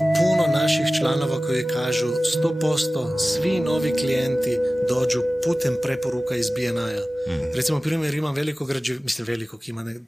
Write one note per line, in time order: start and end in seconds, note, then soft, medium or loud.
0.00 3.06 G#2 soft
0.00 2.32 D#3 soft
0.00 1.63 B3 soft
0.00 0.46 D#4 soft
0.00 1.03 E5 medium
0.47 3.40 D#4 soft
1.02 3.07 E4 soft
1.02 3.00 B4 soft
1.65 5.55 B3 soft
2.33 3.07 D#3 soft
3.00 7.89 G#1 soft
3.00 7.73 B4 soft
3.12 7.99 D#2 soft
3.22 8.09 G#3 soft
3.31 8.18 A#3 soft
3.41 8.28 D#4 soft
3.50 8.37 G#4 soft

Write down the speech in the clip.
puno naših članova koji kažu 100% svi novi klijenti dođu putem preporuka iz BNI-a. Recimo, primjer, imam građev... mislim velikog, ima ne-